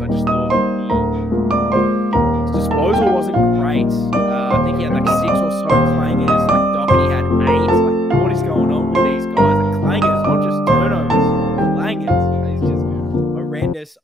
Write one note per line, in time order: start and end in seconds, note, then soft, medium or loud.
0.00 0.54 D#1 soft
0.00 0.53 D#2 medium
0.00 0.26 A#4 medium
0.00 0.29 A#5 medium
0.09 0.48 G3 soft
0.09 0.48 A#3 soft
0.09 0.48 D#4 soft
0.27 0.49 D#5 medium
0.27 0.50 D#6 medium
0.50 0.88 G3 soft
0.50 0.89 A#3 soft
0.50 0.89 D#4 soft
0.50 0.89 C5 medium
0.50 0.91 C6 medium
0.90 1.30 D1 soft
0.90 1.30 D2 medium
0.90 1.48 A#4 medium
0.90 1.51 A#5 medium
1.31 1.70 G#3 soft
1.31 1.70 A#3 soft
1.31 1.71 F4 soft
1.51 1.72 D5 medium
1.51 1.73 D6 medium
1.72 2.10 G#3 soft
1.72 2.11 A#3 soft
1.72 2.11 F4 soft
1.72 2.11 C5 medium
1.72 2.13 C6 medium
2.13 2.54 D#1 soft
2.13 2.54 D#2 medium
2.13 2.71 A#4 medium
2.13 2.74 A#5 medium
2.54 2.91 G3 soft
2.54 2.91 A#3 soft
2.54 2.91 D#4 medium
2.71 2.92 A4 medium
2.71 2.93 A5 medium
2.93 3.32 G3 soft
2.93 3.32 A#3 soft
2.93 3.32 D#4 soft
2.93 3.01 G5 medium
3.02 3.08 F5 medium
3.07 3.33 G4 medium
3.07 3.35 G5 medium
3.34 3.74 A#1 soft
3.34 3.74 A#2 medium
3.34 3.91 F4 medium
3.34 3.94 F5 medium
3.75 4.10 G3 soft
3.75 4.11 A#3 soft
3.75 4.11 D#4 soft
4.13 4.49 G3 soft
4.13 4.50 A#3 soft
4.13 4.50 D#4 soft
4.13 4.50 D5 medium
4.13 4.52 D6 medium
4.51 4.89 D#1 medium
4.51 4.89 D#2 medium
4.51 5.06 C5 medium
4.51 5.09 C6 medium
4.90 5.27 G3 medium
4.90 5.27 C4 medium
5.07 5.28 D#5 medium
5.07 5.29 D#6 medium
5.28 5.67 G3 soft
5.28 5.67 C4 medium
5.28 5.67 D5 medium
5.28 5.70 D6 medium
5.70 6.09 D#1 medium
5.70 6.09 D#2 medium
5.70 6.26 C5 medium
5.70 6.29 C6 loud
6.11 6.47 G3 soft
6.11 6.47 C4 medium
6.28 6.49 D#5 medium
6.28 6.50 D#6 loud
6.49 6.87 G3 soft
6.49 6.87 C4 medium
6.49 6.87 D5 medium
6.49 6.90 D6 loud
6.88 7.29 F1 medium
6.88 7.29 F2 medium
6.88 7.45 C5 medium
6.88 7.49 C6 loud
7.30 7.67 F3 medium
7.30 7.67 A3 medium
7.30 7.67 C4 medium
7.47 7.69 A#4 medium
7.47 7.70 A#5 medium
7.68 8.09 F3 soft
7.68 8.09 A3 soft
7.68 8.09 C4 medium
7.68 8.09 A4 medium
7.68 8.12 A5 medium
8.10 8.54 C1 medium
8.10 8.54 C2 medium
8.10 8.72 F4 medium
8.10 8.75 F5 medium
8.54 8.94 F3 medium
8.54 8.94 A3 medium
8.54 8.94 C4 medium
8.95 9.35 F3 soft
8.95 9.35 A3 soft
8.95 9.36 C4 medium
8.95 9.36 C5 medium
8.95 9.38 C6 medium
9.37 9.81 G1 medium
9.37 9.80 G2 medium
9.37 10.00 A#4 medium
9.37 10.03 A#5 loud
9.83 10.23 D3 soft
9.83 10.23 G3 medium
9.83 10.23 D4 medium
10.02 10.24 D#5 medium
10.02 10.25 D#6 medium
10.24 10.65 D3 soft
10.24 10.66 G3 soft
10.24 10.66 D4 soft
10.24 10.66 D5 medium
10.24 10.68 D6 medium
10.67 11.11 D#1 medium
10.67 11.11 D#2 medium
10.67 11.08 C5 medium
10.67 11.11 C6 medium
11.10 11.56 D#3 soft
11.10 11.56 G3 soft
11.10 11.56 C4 soft
11.10 11.56 A4 medium
11.10 11.59 A5 loud
11.58 12.06 D#3 soft
11.58 12.06 G3 soft
11.58 12.06 C4 soft
11.58 12.06 G4 medium
11.58 12.09 G5 medium
12.07 12.61 F1 soft
12.07 12.60 F2 medium
12.07 13.74 F4 medium
12.07 13.74 F5 medium
12.62 13.09 D3 soft
12.62 13.09 F3 soft
12.62 13.10 A#3 soft
13.14 13.57 D3 soft
13.14 13.57 F3 soft
13.14 13.57 A#3 soft
13.61 13.74 F1 soft
13.61 13.74 F2 medium